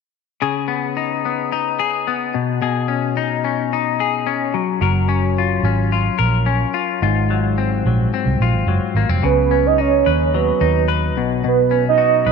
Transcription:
0.42 2.40 C#3 medium
0.42 1.79 G#4 medium
0.68 1.25 B3 medium
0.97 1.52 D#4 medium
1.25 2.07 B3 soft
1.52 2.91 D#4 soft
1.79 2.62 G#4 medium
2.07 2.88 B3 soft
2.34 2.60 B2 medium
2.61 4.60 B2 medium
2.61 4.00 G#4 medium
2.88 3.44 C#4 medium
3.17 3.72 D#4 medium
3.44 4.26 C#4 soft
3.73 4.61 D#4 medium
4.00 4.82 G#4 medium
4.27 5.08 C#4 medium
4.54 4.81 F#3 medium
4.81 5.60 F#1 medium
4.81 7.05 F#3 medium
4.81 6.18 A#4 soft
5.09 5.63 C#4 medium
5.38 5.92 F4 medium
5.63 6.08 G#1 medium
5.63 6.45 C#4 soft
5.92 6.74 F4 soft
6.19 6.64 A#1 medium
6.19 7.61 A#4 medium
6.46 7.07 C#4 medium
6.74 7.02 F4 medium
7.02 7.81 G#1 loud
7.02 9.23 G#2 medium
7.02 8.40 F4 medium
7.30 7.86 F#3 medium
7.58 8.13 C4 medium
7.85 8.07 A#1 medium
7.85 8.68 F#3 soft
8.14 8.96 C4 medium
8.26 8.37 C2 medium
8.40 8.51 A#1 medium
8.40 9.29 F4 medium
8.53 8.65 G#1 medium
8.66 8.78 F#1 medium
8.66 10.34 F#3 soft
8.95 9.06 G#1 medium
8.95 9.09 A#3 medium
9.09 9.20 F1 medium
9.09 9.28 C4 soft
9.23 10.02 C#2 loud
9.23 11.21 C#3 medium
9.23 9.68 B4 loud
9.51 11.47 C#4 soft
9.66 9.82 D#5 loud
9.78 10.61 D#4 medium
9.78 10.36 C#5 medium
10.06 10.50 D#2 medium
10.06 10.88 B4 medium
10.34 12.31 F#3 medium
10.34 11.16 B4 medium
10.61 11.16 D#2 medium
10.61 11.74 D#4 medium
10.88 11.74 B4 medium
11.16 12.04 B1 medium
11.16 11.43 B2 medium
11.44 12.31 B2 medium
11.44 11.84 B4 loud
11.71 12.31 C#4 medium
11.89 12.31 D#5 loud
11.98 12.31 F#4 medium
12.26 12.31 B1 medium
12.26 12.31 B4 medium

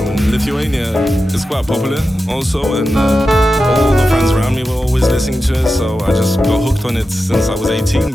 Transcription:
0.00 0.11 B3 medium
0.00 0.11 E4 medium
0.00 0.11 A4 medium
0.00 0.12 B4 medium
0.10 0.41 C#2 medium
0.42 0.73 D2 medium
0.73 1.04 E2 medium
0.94 1.04 D4 medium
0.94 1.05 G#4 medium
0.94 1.05 C#5 medium
0.94 1.05 E5 medium
1.05 1.35 F#2 medium
1.36 1.67 C#3 medium
1.68 1.98 A2 medium
1.68 1.86 B3 medium
1.68 1.86 E4 medium
1.68 1.87 A4 medium
1.68 1.87 C#5 medium
1.98 2.30 F#2 medium
2.31 2.61 E2 medium
2.62 2.93 D2 medium
2.62 2.80 A3 medium
2.62 2.81 D4 medium
2.62 2.81 G#4 medium
2.62 2.81 B4 medium
2.93 3.24 C#2 medium
2.93 3.24 C#3 medium
2.93 3.24 C#4 medium
3.25 3.55 A1 medium
3.25 3.55 A3 medium
3.25 3.56 A4 loud
3.56 3.87 E1 medium
3.56 3.90 G#3 medium
3.56 3.93 G#4 medium
3.75 3.87 D4 medium
3.75 3.87 G#4 medium
3.75 3.87 C#5 medium
3.75 3.87 E5 medium
3.88 4.18 F#1 medium
3.88 4.08 F#3 medium
3.92 4.10 F#4 medium
4.09 4.38 E3 medium
4.09 4.38 E4 medium
4.19 4.49 G#1 medium
4.50 4.81 A1 medium
4.82 5.13 B1 medium
5.02 5.13 B3 medium
5.02 5.13 E4 medium
5.02 5.13 A4 medium
5.02 5.13 C#5 medium
5.14 5.43 C#2 medium
5.44 5.74 D2 medium
5.64 5.75 C#4 medium
5.64 5.75 F#4 medium
5.64 5.75 B4 medium
5.64 5.76 D5 medium
5.75 6.05 E2 medium
6.06 6.37 F#2 medium
6.06 6.55 B3 medium
6.06 6.55 E4 medium
6.06 6.55 A4 medium
6.06 6.38 C#5 medium
6.38 6.69 A2 medium
6.38 6.56 D4 medium
6.38 6.57 G#4 medium
6.38 6.57 C#5 medium
6.38 6.57 E5 medium
6.70 7.01 G#2 medium
7.03 7.32 F#2 medium
7.32 7.51 A2 medium
7.32 7.51 B3 medium
7.32 7.51 E4 medium
7.32 7.51 A4 medium
7.32 7.52 C#5 medium
7.54 muted upright bass stroke soft
7.64 7.95 G2 medium
7.64 7.82 B3 medium
7.64 7.82 E4 medium
7.64 7.82 A4 medium
7.64 7.83 C#5 medium
7.95 8.06 D2 medium
7.95 8.08 B3 medium
7.95 8.08 E4 medium
7.95 8.08 A4 medium
7.95 8.08 C#5 medium

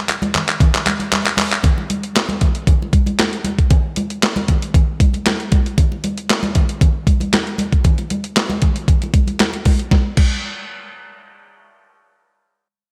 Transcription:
0.08 clap medium
0.08 closed hi-hat medium
0.08 muted conga soft
0.22 closed hi-hat soft
0.22 high conga medium
0.34 clap medium
0.34 closed hi-hat medium
0.34 low conga medium
0.48 clap medium
0.48 closed hi-hat medium
0.60 kick loud
0.60 closed hi-hat medium
0.60 low conga medium
0.74 clap loud
0.74 closed hi-hat soft
0.74 muted conga soft
0.86 clap loud
0.86 closed hi-hat medium
0.86 high conga medium
1.00 closed hi-hat soft
1.00 high conga medium
1.12 clap loud
1.12 closed hi-hat loud
1.12 high conga medium
1.25 clap loud
1.25 closed hi-hat soft
1.25 muted conga soft
1.37 clap loud
1.37 open hi-hat medium
1.37 high conga medium
1.52 clap loud
1.52 closed hi-hat soft
1.63 kick loud
1.63 closed hi-hat medium
1.63 muted conga soft
1.63 low conga medium
1.78 muted conga soft
1.90 closed hi-hat medium
1.90 high conga medium
2.03 closed hi-hat soft
2.15 snare loud
2.15 clap loud
2.15 closed hi-hat loud
2.15 muted conga soft
2.29 closed hi-hat soft
2.29 high conga medium
2.41 kick medium
2.41 closed hi-hat medium
2.41 low conga medium
2.55 closed hi-hat medium
2.67 kick loud
2.67 closed hi-hat medium
2.67 muted conga soft
2.67 low conga medium
2.82 muted conga soft
2.93 kick loud
2.93 closed hi-hat medium
2.93 high conga medium
3.06 closed hi-hat soft
3.06 high conga medium
3.19 snare loud
3.19 clap medium
3.19 closed hi-hat loud
3.19 muted conga soft
3.19 high conga medium
3.33 closed hi-hat soft
3.44 closed hi-hat medium
3.44 high conga medium
3.59 kick medium
3.59 closed hi-hat soft
3.70 kick loud
3.70 closed hi-hat medium
3.70 muted conga soft
3.70 low conga medium
3.96 closed hi-hat medium
3.96 high conga medium
4.10 closed hi-hat soft
4.23 snare loud
4.23 clap loud
4.23 closed hi-hat loud
4.36 closed hi-hat soft
4.36 muted conga soft
4.36 high conga medium
4.48 kick medium
4.48 closed hi-hat medium
4.48 low conga medium
4.62 closed hi-hat medium
4.74 kick loud
4.74 closed hi-hat medium
4.74 muted conga soft
4.74 low conga medium
5.00 kick loud
5.00 closed hi-hat medium
5.00 high conga medium
5.13 closed hi-hat soft
5.13 high conga medium
5.26 snare loud
5.26 clap medium
5.26 closed hi-hat loud
5.26 muted conga soft
5.26 high conga medium
5.40 closed hi-hat soft
5.52 kick loud
5.52 closed hi-hat medium
5.52 high conga medium
5.66 closed hi-hat soft
5.78 kick loud
5.78 closed hi-hat medium
5.78 muted conga soft
5.78 low conga medium
5.92 muted conga soft
6.04 closed hi-hat medium
6.04 high conga medium
6.18 closed hi-hat medium
6.30 snare loud
6.30 clap loud
6.30 closed hi-hat loud
6.43 closed hi-hat soft
6.43 muted conga soft
6.43 high conga medium
6.55 kick medium
6.55 closed hi-hat medium
6.55 low conga medium
6.69 closed hi-hat medium
6.81 kick loud
6.81 closed hi-hat medium
6.81 low conga medium
7.07 kick medium
7.07 closed hi-hat medium
7.07 high conga medium
7.20 closed hi-hat soft
7.20 high conga medium
7.33 snare loud
7.33 clap medium
7.33 closed hi-hat loud
7.33 muted conga soft
7.33 high conga medium
7.47 closed hi-hat soft
7.58 closed hi-hat medium
7.58 high conga medium
7.73 kick medium
7.73 closed hi-hat soft
7.84 kick loud
7.84 closed hi-hat medium
7.84 muted conga soft
7.84 low conga medium
7.98 closed hi-hat soft
7.98 muted conga soft
8.10 closed hi-hat medium
8.10 high conga medium
8.24 closed hi-hat soft
8.36 snare loud
8.36 clap medium
8.36 closed hi-hat loud
8.36 muted conga soft
8.50 closed hi-hat soft
8.50 muted conga soft
8.50 high conga medium
8.62 kick medium
8.62 closed hi-hat medium
8.62 low conga medium
8.76 closed hi-hat medium
8.88 kick loud
8.88 closed hi-hat medium
8.88 low conga medium
9.02 closed hi-hat soft
9.02 muted conga soft
9.14 kick loud
9.14 closed hi-hat medium
9.14 high conga medium
9.27 closed hi-hat soft
9.27 high conga medium
9.39 snare loud
9.39 clap medium
9.39 closed hi-hat loud
9.39 high conga medium
9.53 closed hi-hat soft
9.53 muted conga soft
9.65 kick loud
9.65 open hi-hat medium
9.65 high conga medium
9.79 closed hi-hat soft
9.91 kick loud
9.91 snare medium
9.91 high conga medium
10.17 kick loud
10.17 crash medium
10.17 high conga medium

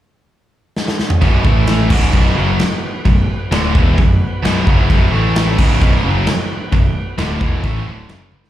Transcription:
0.77 snare medium
0.88 snare medium
0.99 snare medium
1.10 mid tom loud
1.21 1.43 B0 medium
1.21 1.43 B1 medium
1.21 1.44 F#2 loud
1.21 1.44 B2 loud
1.21 1.44 B3 medium
1.21 1.45 F#4 medium
1.21 1.44 B4 medium
1.21 kick loud
1.21 crash medium
1.44 1.88 A1 loud
1.44 1.90 A2 loud
1.44 1.90 E3 loud
1.44 1.90 A3 loud
1.44 1.91 A3 medium
1.44 1.91 E4 medium
1.44 1.89 B4 medium
1.44 kick loud
1.67 snare loud
1.67 crash medium
1.90 2.12 C#1 loud
1.90 2.13 C#2 medium
1.90 2.13 G#2 loud
1.90 2.13 C#3 loud
1.90 5.09 B3 medium
1.90 5.09 F#4 medium
1.90 8.49 B4 medium
1.90 kick loud
1.90 crash loud
2.13 2.35 B0 medium
2.13 2.36 B1 medium
2.13 2.35 F#2 medium
2.13 2.36 B2 loud
2.13 kick loud
2.13 crash medium
2.36 2.58 F#1 loud
2.36 2.59 F#2 medium
2.36 2.59 C#3 medium
2.36 2.59 F#3 loud
2.59 snare loud
2.59 crash medium
3.05 3.27 B0 medium
3.05 3.24 B1 medium
3.05 3.24 F#2 medium
3.05 kick loud
3.05 crash medium
3.51 3.73 D1 medium
3.51 3.74 D2 loud
3.51 3.74 A2 loud
3.51 3.74 D3 loud
3.51 snare loud
3.51 crash medium
3.74 3.96 E1 medium
3.74 3.97 E2 loud
3.74 3.97 B2 loud
3.74 3.97 E3 loud
3.74 kick loud
3.98 4.19 B0 medium
3.98 4.16 B1 medium
3.98 4.17 F#2 medium
3.98 kick loud
3.98 crash medium
4.43 4.65 B0 medium
4.43 4.66 B1 medium
4.43 4.66 F#2 medium
4.43 4.67 B2 loud
4.43 snare loud
4.43 crash medium
4.67 4.88 F#1 loud
4.67 4.89 F#2 loud
4.67 4.90 C#3 loud
4.67 4.90 F#3 loud
4.67 kick loud
4.90 5.11 B0 loud
4.90 5.11 B1 loud
4.90 5.12 F#2 loud
4.90 5.12 B2 loud
4.90 kick loud
4.90 crash medium
5.11 5.55 A1 loud
5.11 5.57 A2 loud
5.11 5.58 E3 loud
5.11 5.58 A3 loud
5.11 5.58 A3 medium
5.11 5.59 E4 medium
5.36 snare loud
5.36 crash medium
5.58 5.80 C#1 loud
5.58 5.80 C#2 loud
5.58 5.80 G#2 loud
5.58 5.81 C#3 loud
5.58 8.49 B3 medium
5.58 8.49 F#4 medium
5.58 kick loud
5.58 crash loud
5.80 6.03 B0 medium
5.80 6.03 B1 medium
5.80 6.02 F#2 loud
5.80 6.03 B2 medium
5.80 kick loud
5.80 crash medium
6.04 6.25 F#1 medium
6.04 6.26 F#2 loud
6.04 6.26 C#3 loud
6.04 6.26 F#3 loud
6.27 snare loud
6.27 crash medium
6.72 6.94 B0 medium
6.72 6.91 B1 medium
6.72 6.91 F#2 medium
6.72 kick loud
6.72 crash medium
7.18 7.39 D1 medium
7.18 7.40 D2 loud
7.18 7.40 A2 loud
7.18 7.41 D3 loud
7.18 snare loud
7.18 crash medium
7.41 7.62 E1 medium
7.41 7.63 E2 loud
7.41 7.63 B2 loud
7.41 7.62 E3 loud
7.41 kick loud
7.63 7.85 A1 medium
7.63 7.86 A2 medium
7.63 7.86 E3 loud
7.63 7.86 A3 medium
7.63 kick loud
7.63 crash medium
7.86 8.08 D1 loud
7.86 8.09 D2 medium
7.86 8.09 A2 loud
7.86 8.09 D3 loud
8.09 8.30 F#1 medium
8.09 8.31 F#2 medium
8.09 8.32 C#3 medium
8.09 8.32 F#3 medium
8.09 snare loud
8.09 crash medium
8.32 8.49 G1 medium
8.32 8.49 G2 medium
8.32 8.49 D3 medium
8.32 8.49 G3 loud
8.32 high tom medium
8.44 snare medium

